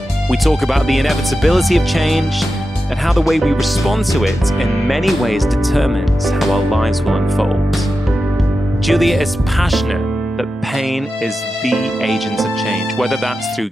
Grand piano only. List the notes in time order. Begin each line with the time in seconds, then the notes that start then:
Already playing: G2 B3 D4 G4 B4
0.76 B3 D4 G4 B4
1.42 G2
1.75 B3 D4 G4 B4
3.41 B3 D4 G4 B4
4.41 G2 B3 D4 G4 B4
5.41 B3 D4 G4 B4
6.24 B3 D4 G4 D5
7.07 G2 B3 D4 G4 A4
8.07 B3 D4 G4 B4
8.89 B3 D4 G4 D5
9.73 A2 A3 C4 E4 A4 C5
11.72 A3 C4 E4 A4 C5
12.38 A2 A3 C4 E4 A4 C5